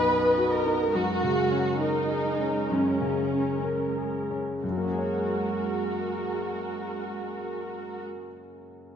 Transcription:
Already playing: grand piano B1 F#2 D#4 F#4 B4, viola section B3 D#5, violin section B4
0.10 grand piano B4
0.38 grand piano F#4
0.52 violin section A#4
0.66 grand piano D#4
0.94 grand piano F#2, viola section G#3 A#4, violin section F#4
1.23 grand piano C#3
1.51 grand piano C#4
1.81 violin section D#4, grand piano A#4
2.10 grand piano G#4
2.40 grand piano C#4
2.70 grand piano F#2, violin section C#4
3.01 grand piano C#3
3.32 grand piano C#4
3.64 grand piano A#4
3.97 grand piano G#4
4.31 grand piano C#4
4.63 grand piano F#2, viola section G#3 A#4, violin section F#4
4.70 grand piano F#3
4.77 grand piano A#3
4.85 grand piano C#4
4.92 grand piano G#4
4.99 grand piano C#5

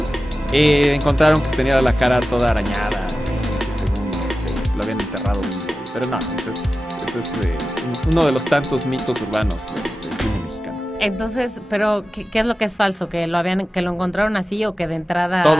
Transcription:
Already playing: detuned saw bass E1, string section A3 E4 B4 C5, ambient pad C4 A4 E5 A5, impact
0.05 tambourine
0.14 snare, closed hi-hat
0.31 closed hi-hat, tambourine
0.49 detuned saw bass A1, closed hi-hat
0.66 detuned saw bass G1, snare, closed hi-hat, tambourine
0.75 tambourine
0.84 snare, closed hi-hat
1.01 closed hi-hat, tambourine
1.09 kick
1.18 detuned saw bass A1, closed hi-hat
1.36 closed hi-hat, tambourine
1.44 tambourine
1.53 snare, closed hi-hat
1.70 closed hi-hat, tambourine
1.79 snare
1.87 detuned saw bass A1, kick, closed hi-hat
2.05 snare, closed hi-hat, tambourine
2.13 tambourine
2.22 snare, closed hi-hat
2.39 detuned saw bass E1, closed hi-hat, tambourine
2.48 kick
2.57 closed hi-hat
2.66 snare
2.74 closed hi-hat, tambourine
2.83 tambourine
2.92 snare, closed hi-hat
3.09 closed hi-hat, tambourine
3.26 detuned saw bass A1, closed hi-hat
3.43 detuned saw bass G1, snare, closed hi-hat, tambourine
3.52 tambourine
3.61 snare, closed hi-hat
3.78 closed hi-hat, tambourine
3.87 kick
3.96 closed hi-hat
4.13 detuned saw bass A1, closed hi-hat, tambourine
4.22 tambourine
4.30 snare, closed hi-hat
4.48 closed hi-hat, tambourine
4.56 snare
4.65 string section F3 C4 G4 A4, kick, closed hi-hat
4.82 snare, closed hi-hat, tambourine
4.91 tambourine
5.00 snare, closed hi-hat
5.17 closed hi-hat, tambourine
5.26 kick
5.34 closed hi-hat
5.43 snare
5.52 closed hi-hat, tambourine
5.56 ambient pad F5
5.60 tambourine
5.69 snare, closed hi-hat
5.86 closed hi-hat, tambourine
6.04 closed hi-hat
6.21 snare, closed hi-hat, tambourine
6.30 tambourine
6.38 snare, closed hi-hat
6.56 closed hi-hat, tambourine
6.64 kick
6.73 closed hi-hat
6.90 closed hi-hat, tambourine
6.99 tambourine
7.08 snare, closed hi-hat
7.25 closed hi-hat, tambourine
7.34 snare
7.42 kick, closed hi-hat
7.60 snare, closed hi-hat, tambourine
7.69 tambourine
7.77 snare, closed hi-hat
7.95 closed hi-hat, tambourine
8.03 kick
8.12 closed hi-hat
8.21 snare
8.29 closed hi-hat, tambourine
8.38 tambourine
8.47 snare, closed hi-hat
8.64 closed hi-hat, tambourine
8.81 closed hi-hat
8.99 snare, closed hi-hat, tambourine
9.07 tambourine
9.16 snare, closed hi-hat
9.33 closed hi-hat, tambourine
9.42 kick
9.51 closed hi-hat
9.68 closed hi-hat, tambourine
9.77 snare, tambourine
9.85 snare, closed hi-hat
10.03 closed hi-hat, tambourine
10.11 snare
10.20 detuned saw bass A1, string section A3 E4 B4 C5, ambient pad C4, snare, floor tom
10.25 ambient pad A4
10.30 ambient pad E5
10.36 ambient pad A5

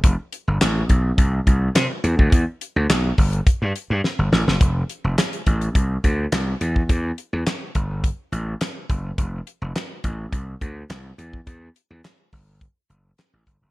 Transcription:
0.04 slap bass F1, kick, closed hi-hat
0.33 closed hi-hat
0.48 slap bass G1
0.61 slap bass A1, snare, clap, closed hi-hat
0.89 slap bass B1, kick, closed hi-hat
1.18 slap bass C2, kick, closed hi-hat
1.47 slap bass C2, kick, closed hi-hat
1.75 slap bass C3, snare, clap, closed hi-hat
2.04 slap bass E2, closed hi-hat
2.19 slap bass D2, kick
2.32 slap bass E2, kick, closed hi-hat
2.61 closed hi-hat
2.76 slap bass D2
2.89 slap bass B1, snare, clap, closed hi-hat
3.18 slap bass G1, kick, open hi-hat
3.33 closed hi-hat
3.47 kick, closed hi-hat
3.62 slap bass G2
3.76 closed hi-hat
3.90 slap bass G2
4.04 snare
4.19 slap bass G1
4.32 slap bass A1, snare
4.47 slap bass F#1, snare
4.61 slap bass F1, kick, closed hi-hat
4.89 closed hi-hat
5.04 slap bass F1
5.18 snare, clap, closed hi-hat
5.33 closed hi-hat
5.46 slap bass A1, kick, closed hi-hat
5.61 closed hi-hat
5.75 slap bass C2, kick, closed hi-hat
6.04 slap bass D2, kick, closed hi-hat
6.32 slap bass C2, snare, clap, closed hi-hat
6.61 slap bass E2, closed hi-hat
6.76 kick
6.89 slap bass E2, kick, closed hi-hat
7.18 closed hi-hat
7.33 slap bass E2
7.47 snare, clap, closed hi-hat
7.75 slap bass G1, kick, closed hi-hat
8.04 kick, closed hi-hat
8.32 slap bass A1, closed hi-hat
8.61 snare, clap, closed hi-hat
8.90 slap bass F#1, kick, closed hi-hat
9.18 slap bass F1, kick, closed hi-hat
9.47 closed hi-hat
9.62 slap bass F1
9.76 snare, clap, closed hi-hat
10.04 slap bass A1, kick, closed hi-hat
10.32 slap bass C2, kick, closed hi-hat
10.61 slap bass D2, kick, closed hi-hat
10.90 slap bass C2, snare, clap, closed hi-hat
11.18 slap bass E2, closed hi-hat
11.33 kick
11.47 slap bass E2, kick, closed hi-hat
11.76 closed hi-hat
11.90 slap bass E2
12.05 snare, clap, closed hi-hat
12.33 slap bass G1, kick, open hi-hat
12.61 kick, closed hi-hat
12.90 slap bass F#1, closed hi-hat
13.18 snare, clap, closed hi-hat
13.33 slap bass A1
13.47 slap bass G1, kick, closed hi-hat
13.62 slap bass F#1

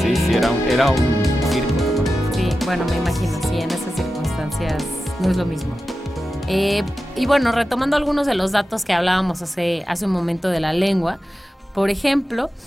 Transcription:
Already playing: string section E3 D#4 G#4, grand piano B3 D#4 F#4 G#4
0.15 fingered electric bass D#2, horn section D#4 E4 G#4 B4, closed hi-hat, tambourine
0.33 grand piano B3 D#4 F#4 G#4, closed hi-hat
0.43 grand piano B3 D#4 F#4 G#4, snare, clap, closed hi-hat, tambourine
0.70 horn section D#4 E4 G#4 B4, muted fingered electric bass stroke, open hi-hat, tambourine
0.87 fingered electric bass E2, kick, closed hi-hat
0.97 fingered electric bass D#2, string section D#3 C#4, grand piano A#3 C#4 D#4 G#4, kick, closed hi-hat, tambourine
1.15 fingered electric bass G#2
1.24 fingered electric bass C#2, kick, snare, closed hi-hat, tambourine
1.42 fingered electric bass D#2, grand piano A#3 C#4 D#4 G#4, closed hi-hat
1.51 snare, clap, closed hi-hat, tambourine
1.69 fingered electric bass D#3, kick
1.79 grand piano A#3 C#4 D#4 G#4, kick, open hi-hat
1.97 fingered electric bass G1, closed hi-hat
2.06 fingered electric bass G#1, string section G#3 B3 F#4, grand piano A#3 D#4 F#4 A#4, horn section B3 D#4 F#4 G#4, kick, closed hi-hat, tambourine
2.13 grand piano B3
2.33 fingered electric bass G#1, horn section B3 D#4 F#4 G#4, closed hi-hat, tambourine
2.51 kick, closed hi-hat
2.61 snare, clap, closed hi-hat, tambourine
2.79 grand piano B3 D#4 F#4 A#4
2.88 horn section B3 D#4 F#4 G#4, muted fingered electric bass stroke, kick, open hi-hat, tambourine
3.06 fingered electric bass B1, kick, closed hi-hat
3.16 fingered electric bass G#1, closed hi-hat
3.43 fingered electric bass G#2, grand piano B3 D#4 F#4 A#4, kick, closed hi-hat, tambourine
3.61 closed hi-hat
3.70 snare, clap, closed hi-hat, tambourine
3.97 grand piano B3 D#4 F#4 A#4, kick, open hi-hat, tambourine
4.15 closed hi-hat
4.24 fingered electric bass A#1, string section A#3 C#4, horn section C#4 E4 G#4 A#4, kick, closed hi-hat
4.52 fingered electric bass G#1, horn section C#4 E4 G#4 A#4, closed hi-hat
4.69 grand piano C#4 E4 G#4 A#4, kick, closed hi-hat
4.79 snare, clap, closed hi-hat
5.06 horn section C#4 E4 G#4 A#4, muted fingered electric bass stroke, kick, open hi-hat
5.24 fingered electric bass A#1, grand piano C#4 E4 G#4 A#4, kick, closed hi-hat
5.34 fingered electric bass A#1, closed hi-hat
5.61 fingered electric bass A#2, kick, closed hi-hat
5.79 closed hi-hat
5.88 grand piano C#4 E4 G#4 A#4, snare, clap, closed hi-hat
6.06 kick
6.16 fingered electric bass D#2, string section D#3 F#4, grand piano C#4 D#4 F4 A#4, open hi-hat
6.23 grand piano F#4
6.33 fingered electric bass D2, closed hi-hat
6.43 fingered electric bass D#2, horn section C#4 D#4 F#4 A#4, kick, closed hi-hat
6.70 fingered electric bass D#2, horn section C#4 D#4 F#4 A#4, closed hi-hat
6.88 kick, closed hi-hat
6.97 snare, clap, closed hi-hat
7.15 grand piano C#4 D#4 F#4 C#5
7.25 horn section C#4 D#4 F#4 A#4, muted fingered electric bass stroke, kick, open hi-hat
7.42 fingered electric bass F#2, kick, closed hi-hat
7.52 fingered electric bass D#2, closed hi-hat
7.79 fingered electric bass D#3, grand piano C#4 D#4 F#4 A#4, kick, closed hi-hat
7.97 closed hi-hat
8.06 snare, clap, closed hi-hat
8.34 fingered electric bass E2, string section E3 D#4 G#4, grand piano B3 D#4 F#4 G#4, kick, open hi-hat
8.51 closed hi-hat
8.61 horn section D#4 E4 G#4 B4, kick, closed hi-hat
8.88 fingered electric bass D#2, horn section D#4 E4 G#4 B4, closed hi-hat
9.06 grand piano B3 D#4 F#4 B4, kick, closed hi-hat
9.16 snare, clap, closed hi-hat
9.42 horn section D#4 E4 G#4 B4, muted fingered electric bass stroke, kick, open hi-hat
9.60 fingered electric bass E2, grand piano B3 D#4 F#4 G#4, kick, closed hi-hat
9.70 fingered electric bass E2, kick, closed hi-hat
9.88 kick
9.97 fingered electric bass G#2, kick, closed hi-hat
10.15 fingered electric bass D#2, kick, closed hi-hat
10.24 fingered electric bass B1, grand piano B3 D#4 F#4 G#4, kick, closed hi-hat
10.42 kick
10.52 fingered electric bass D2, kick, open hi-hat
10.70 fingered electric bass D#2, kick, closed hi-hat

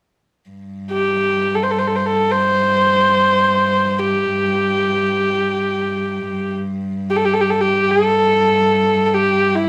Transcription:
0.49 cello G2
0.92 horsehead fiddle G4
1.55 horsehead fiddle A4
1.63 horsehead fiddle C5
1.70 horsehead fiddle A4
1.78 horsehead fiddle C5
1.87 horsehead fiddle A4
1.96 horsehead fiddle C5
2.05 horsehead fiddle A4
2.31 horsehead fiddle C5
3.99 horsehead fiddle G4
6.31 cello G2
7.10 horsehead fiddle G4
7.16 horsehead fiddle A4
7.25 horsehead fiddle G4
7.33 horsehead fiddle A4
7.41 horsehead fiddle G4
7.50 horsehead fiddle A4
7.60 horsehead fiddle G4
7.90 horsehead fiddle A4
9.06 horsehead fiddle A4
9.14 horsehead fiddle G4
9.55 horsehead fiddle E4

